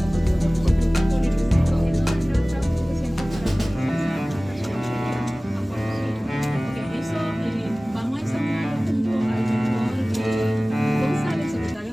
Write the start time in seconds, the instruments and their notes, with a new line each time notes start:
Already playing: steel-string acoustic guitar E3 G3 E4 B4
0.13 upright bass E1, steel-string acoustic guitar B4, shaker
0.26 kick, shaker
0.40 steel-string acoustic guitar E3, shaker
0.55 shaker
0.67 upright bass E1, steel-string acoustic guitar E4, kick, shaker
0.81 shaker
0.95 steel-string acoustic guitar G3, cross-stick, clap, shaker
1.10 shaker
1.23 steel-string acoustic guitar D4, shaker
1.38 shaker
1.51 upright bass E1, steel-string acoustic guitar E3, kick, shaker
1.66 shaker
1.80 steel-string acoustic guitar E4
1.93 upright bass G1, shaker
2.07 steel-string acoustic guitar G3, cross-stick, clap, shaker
2.21 shaker
2.34 upright bass B1, steel-string acoustic guitar B4, kick, shaker
2.49 shaker
2.62 upright bass E1, steel-string acoustic guitar E3, shaker
2.77 shaker
2.90 steel-string acoustic guitar E4
3.05 shaker
3.17 steel-string acoustic guitar G3, clap
3.32 snare
3.44 upright bass G1, steel-string acoustic guitar D4, snare
3.59 snare
3.71 steel-string acoustic guitar C3, cello C3
3.89 cello E3
4.01 steel-string acoustic guitar D4
4.17 cello D3
4.29 cello G2, steel-string acoustic guitar G3
4.58 cello A2, steel-string acoustic guitar E4
4.74 cello B2
5.14 steel-string acoustic guitar D4
5.42 cello G2, steel-string acoustic guitar G3
5.70 cello A2, steel-string acoustic guitar C5
5.98 steel-string acoustic guitar A2
6.25 cello D3, steel-string acoustic guitar C4
6.53 cello C3, steel-string acoustic guitar G3
6.81 cello E3, steel-string acoustic guitar E4
7.08 steel-string acoustic guitar A2
7.37 steel-string acoustic guitar C4
7.64 steel-string acoustic guitar G3
7.92 steel-string acoustic guitar A2
8.21 steel-string acoustic guitar A2, cello C3
8.36 cello E3
8.48 steel-string acoustic guitar C4
8.63 cello D3
8.76 cello G2, steel-string acoustic guitar A3
9.05 cello A2, steel-string acoustic guitar F4
9.20 cello B2
9.32 steel-string acoustic guitar A2
9.60 steel-string acoustic guitar C4
9.88 cello G2, steel-string acoustic guitar A3
10.15 cello A2, steel-string acoustic guitar A4
10.43 steel-string acoustic guitar A2
10.70 cello D3, steel-string acoustic guitar C4
10.97 steel-string acoustic guitar G3
11.24 cello E3, steel-string acoustic guitar E4
11.53 cello E2, steel-string acoustic guitar A2